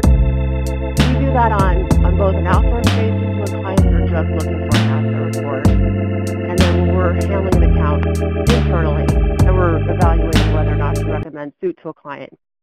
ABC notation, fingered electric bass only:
X:1
M:12/8
L:1/8
Q:3/8=64
K:Am
V:1 name="Fingered electric bass" clef=bass
C,,3 D,,3 E,,3 G,,3 | F,,3 A,,3 G,,3 F,,3 | E,,3 D,,3 G,,,3 ^G,,,3 |]